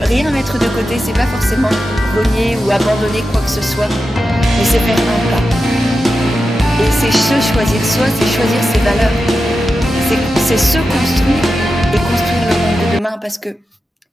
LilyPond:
<<
  \new Staff \with { instrumentName = "Lead electric guitar" } { \time 4/4 \key bes \lydian \tempo 4 = 111 r1 | r2. r8 <bes bes'>8~ | <bes bes'>2 <c' c''>4. r8 | <d' d''>4 <a a'>2~ <a a'>8 <bes bes'>8~ |
<bes bes'>2 <c' c''>4. r8 | <c' c''>4 <f' f''>2~ <f' f''>8 <bes bes'>8 | }
  \new Staff \with { instrumentName = "Distorted electric guitar" } { \time 4/4 \key bes \lydian r1 | r1 | <bes, f bes d' f' bes'>8. <bes d' f' bes'>16 <bes, f bes d' f' bes'>8 <bes d' f' bes'>8. <bes d' f' bes'>16 <bes d' f' bes'>8 <bes, f bes d' f' bes'>16 <bes d' f' bes'>8 <bes d' f' bes'>16 | <a, e a d' e' a'>8. <a d' e' a'>16 <a, e a d' e' a'>8 <a d' e' a'>8. <a d' e' a'>16 <a d' e' a'>8 <a, e a d' e' a'>16 <a d' e' a'>8 <a d' e' a'>16 |
<d, a, d a c' f'>8. <d a c' f'>16 <d, a, d a c' f'>8 <d a c' f'>8. <d a c' f'>16 <d a c' f'>8 <d, a, d a c' f'>16 <d a c' f'>16 <f, c f a c' f'>16 <f a c' f'>16 | <f, c f a c' f'>8. <f a c' f'>16 <f, c f a c' f'>8 <f a c' f'>8. <f a c' f'>16 <f a c' f'>8 <f, c f a c' f'>16 <f a c' f'>8 <f a c' f'>16 | }
  \new Staff \with { instrumentName = "Clean electric guitar" } { \time 4/4 \key bes \lydian g,8 g8 bes8 g8 d'8 g'8 bes8 g'8 | c8 g8 c'8 g8 g'8 c''8 c'8 c''8 | r1 | r1 |
r1 | r1 | }
  \new Staff \with { instrumentName = "Picked electric bass" } { \clef bass \time 4/4 \key bes \lydian g,,8 g,,8 g,,8 d,,8 g,,8 g,,8 g,,8 g,,8 | c,8 c,8 c,8 g,,8 c,8 c,8 c,8 a,,8 | bes,,8 bes,,8 bes,,8 bes,,8 bes,,4 bes,,8 bes,8 | a,,8 a,,8 a,,8 a,,8 a,,4 a,,8 a,8 |
d,,8 d,,8 d,,8 d,,8 d,,4 g,,8 f,,8 | f,,8 f,,8 f,,8 f,,8 f,,4 f,,8 f,8 | }
  \new DrumStaff \with { instrumentName = "Drums" } \drummode { \time 4/4 <hho bd>8 hho8 <hho sn>8 hho8 <hho bd>8 <hho bd>8 <hho sn>8 <hho bd>8 | <hho bd>8 hho8 <hho sn>8 hho8 <hho bd>8 hho8 sn8 toml16 tomfh16 | <cymc bd>8 bd8 <hho sn>8. bd16 <hho bd>4 <hho sn>4 | <hho bd>8 bd8 <hho sn>8. bd16 <hho bd>4 <hho sn>4 |
<hho bd>8 bd8 <hho sn>8. bd16 <hho bd>4 <hho sn>8 bd8 | hho8 bd8 <hho sn>8. bd16 <hho bd>4 <hho sn>4 | }
>>